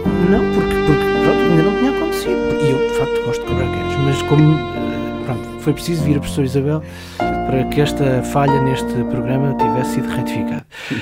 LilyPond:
<<
  \new Staff \with { instrumentName = "Viola" } { \time 3/4 \key bes \major \tempo 4 = 50 g'2 bes'4 | f'2 r4 | r2. | }
  \new Staff \with { instrumentName = "Grand piano" } { \time 3/4 \key bes \major r2. | r2. | <f' f''>4 <bes' bes''>4 <a' a''>4 | }
  \new Staff \with { instrumentName = "Grand piano" } { \time 3/4 \key bes \major <g,, g,>4 <bes d'>4 <bes d'>4 | <f,, f,>4 <bes d'>4 <f, a c' f'>4 | bes,,16 bes16 d'16 bes16 a16 bes16 d'16 bes16 d'16 bes16 d'16 bes16 | }
>>